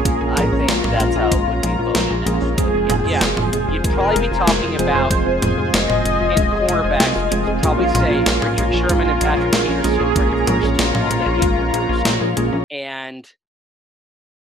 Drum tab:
HH |x-x-x-x-x-x-x-x-|x-x-x-x-x-x-x-x-|x-x-x-x-x-x-x-x-|x-x-x-x-x-x-x-x-|
SD |----o-------o---|----o-------o---|----o-------o---|----o-------o---|
T2 |--o--o----------|--o--o----------|--o--o----------|--o--o----------|
BD |o-------o-------|o-------o-------|o-------o-------|o-------o-------|

HH |x-x-x-x-x-x-x-x-|
SD |----o-------o---|
T2 |--o--o----------|
BD |o-------o-------|